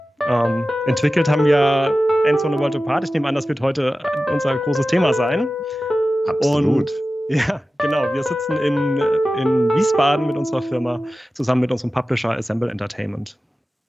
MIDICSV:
0, 0, Header, 1, 2, 480
1, 0, Start_track
1, 0, Key_signature, 0, "minor"
1, 0, Tempo, 473186
1, 239, Time_signature, 4, 2, 24, 8
1, 11329, End_track
2, 0, Start_track
2, 0, Title_t, "Tine electric piano"
2, 0, Program_c, 0, 4
2, 209, Note_on_c, 0, 74, 86
2, 447, Note_off_c, 0, 74, 0
2, 454, Note_on_c, 0, 72, 86
2, 699, Note_on_c, 0, 71, 85
2, 715, Note_off_c, 0, 72, 0
2, 925, Note_on_c, 0, 72, 73
2, 958, Note_off_c, 0, 71, 0
2, 1187, Note_on_c, 0, 71, 74
2, 1192, Note_off_c, 0, 72, 0
2, 1411, Note_on_c, 0, 69, 84
2, 1443, Note_off_c, 0, 71, 0
2, 1638, Note_on_c, 0, 67, 77
2, 1675, Note_off_c, 0, 69, 0
2, 1883, Note_off_c, 0, 67, 0
2, 1891, Note_on_c, 0, 69, 85
2, 2111, Note_off_c, 0, 69, 0
2, 2123, Note_on_c, 0, 69, 80
2, 2369, Note_on_c, 0, 67, 82
2, 2392, Note_off_c, 0, 69, 0
2, 2600, Note_on_c, 0, 64, 64
2, 2634, Note_off_c, 0, 67, 0
2, 3543, Note_off_c, 0, 64, 0
2, 4104, Note_on_c, 0, 74, 87
2, 4335, Note_on_c, 0, 72, 99
2, 4342, Note_off_c, 0, 74, 0
2, 4570, Note_on_c, 0, 71, 80
2, 4578, Note_off_c, 0, 72, 0
2, 4815, Note_off_c, 0, 71, 0
2, 4821, Note_on_c, 0, 72, 86
2, 5047, Note_on_c, 0, 71, 75
2, 5061, Note_off_c, 0, 72, 0
2, 5111, Note_on_c, 0, 69, 63
2, 5124, Note_off_c, 0, 71, 0
2, 5191, Note_off_c, 0, 69, 0
2, 5196, Note_on_c, 0, 71, 84
2, 5888, Note_off_c, 0, 71, 0
2, 5901, Note_on_c, 0, 71, 47
2, 5989, Note_on_c, 0, 69, 69
2, 5991, Note_off_c, 0, 71, 0
2, 7398, Note_off_c, 0, 69, 0
2, 7909, Note_on_c, 0, 74, 94
2, 8149, Note_on_c, 0, 72, 92
2, 8166, Note_off_c, 0, 74, 0
2, 8377, Note_on_c, 0, 71, 85
2, 8381, Note_off_c, 0, 72, 0
2, 8631, Note_on_c, 0, 72, 87
2, 8640, Note_off_c, 0, 71, 0
2, 8886, Note_off_c, 0, 72, 0
2, 8892, Note_on_c, 0, 71, 81
2, 9113, Note_off_c, 0, 71, 0
2, 9140, Note_on_c, 0, 69, 86
2, 9357, Note_off_c, 0, 69, 0
2, 9387, Note_on_c, 0, 67, 87
2, 9592, Note_on_c, 0, 69, 83
2, 9600, Note_off_c, 0, 67, 0
2, 9827, Note_off_c, 0, 69, 0
2, 9839, Note_on_c, 0, 69, 87
2, 10084, Note_on_c, 0, 67, 87
2, 10089, Note_off_c, 0, 69, 0
2, 10308, Note_off_c, 0, 67, 0
2, 10316, Note_on_c, 0, 64, 61
2, 11237, Note_off_c, 0, 64, 0
2, 11329, End_track
0, 0, End_of_file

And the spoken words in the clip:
Ähm, entwickelt haben wir Endzone World Apart. Ich nehme an, das wird heute unser großes Thema sein. Absolut. Und, ja, genau. Wir sitzen in, in Wiesbaden mit unserer Firma zusammen mit unserem Publisher Assemble Entertainment.